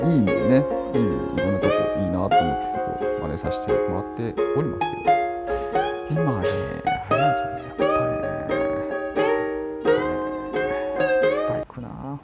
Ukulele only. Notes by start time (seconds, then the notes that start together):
0.00 C#4 F4 A#4
0.27 C#4 F4 G#4 A#4
0.70 C#4 F4 A#4
0.94 C#4 F4 G#4 A#4
1.62 D#4 F#4 G#4 C5
2.31 D#4 F#4 G#4 C5
2.75 D#4 F#4 C5
3.00 D#4 F#4 G#4 C5
3.44 D#4 F#4 C5
3.68 D#4 F#4 G#4 C5
4.37 F4 G#4 A#4 C#5
5.05 F4 G#4 A#4 C#5
5.47 F4 G#4 C#5
5.72 F4 G#4 A#4 C#5
6.16 F4 G#4 C#5
6.42 G#4 A#4 C#5
7.11 D#4 G4 A#4 C#5
7.78 D#4 G4 A#4 C#5
8.23 D#4 G4 C#5
8.49 D#4 G4 A#4 C#5
8.91 D#4 G4 C#5
9.15 D#4 G4 A#4 C#5
9.85 D#4 F#4 G#4 C5
10.53 D#4 F#4 G#4
10.96 D#4 F#4 C5
11.22 D#4 F#4 G#4 C5